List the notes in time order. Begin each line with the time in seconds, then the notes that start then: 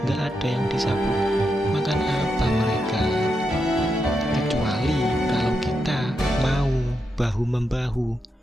Already playing: G2 D3 A#3 D4 A#4 D5
0.05 G2 A#3 A#4 D5
0.31 G2 G3 D4 G4 A#4 D5 G5
0.59 G2 E4 A#4 D5
0.85 G2 A#4 D5
1.12 G2 A#4 D5
1.38 G2 D4 A#4 D5
1.64 G2 A#3 A#4 D5
1.90 D2 A2 D3 F#3 A3 B3 D4 F#4 D5 F#5
1.99 D3
2.06 D3
2.14 D3
2.18 D2 D3 D5 F#5
2.28 D3
2.36 D3
2.42 D2 D3 A3 F#4 A4 D5 F#5 A5
2.58 D3
2.71 D2 D3 D5 F#5
2.81 D3 G3 E4 G5
2.87 D3 G4
2.96 D2 D3 F#3 A3 D4 F#4 D5 F#5
3.10 D3
3.19 D3
3.23 D2 D3 A3 D5 F#5
3.33 D3
3.39 D3
3.46 D3 C#4 E5
3.50 D2 D3 E3 B3 E4 D5 E5 F#5
3.62 D3
3.70 D3
3.77 D2 D3 A3 D5 F#5
3.85 D3
3.92 D3
3.98 D3
4.02 D2 D3 A3 B3 D4 D5 F#5
4.07 D3
4.14 D3
4.21 D3
4.28 D2 D3 A3 D5 F#5
4.36 D3
4.44 D3
4.51 D3
4.56 D2 D3 F#3 B3 D4 F#4 D5 F#5
4.65 D3
4.73 D3
4.80 D2 D3 A3 D5 F#5
4.88 D3
4.96 D3
5.04 D3
5.09 D2 D3 B3 D5 F#5
5.19 D3
5.26 D3
5.34 D2 D3 D5 F#5
5.38 D3 A3
5.49 D3
5.57 D3
5.64 D2 D3 F#3 D5 F#5
5.71 D3
5.80 D3
5.87 D3
5.92 D2 D3 D5 F#5
6.02 D3
6.11 D3
6.18 D2 A2 D3 F#3 A3 D4 F#4 A4 D5 F#5, concert bass drum, crash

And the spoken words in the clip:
nggak ada yang disapu makan apa mereka? Kecuali kalau kita mau bahu membahu.